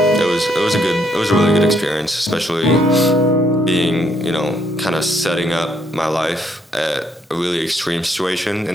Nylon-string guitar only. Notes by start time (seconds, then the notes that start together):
Already playing: G#2 D#3 G#3 B3 D#4 G#4
0.14 G#2 D#3 G#3
0.71 G#2 D#3 G#3
1.30 G#2 D#3 G#3 B3 D#4 G#4
1.69 G#2 D#3 G#3
2.26 G#2 D#3 G#3
2.62 B2 D#3
2.68 F#3 C#4
2.72 D#4 B4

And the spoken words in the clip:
it was it was a good it was a really good experience, especially being you know kind of setting up my life at a really extreme situation in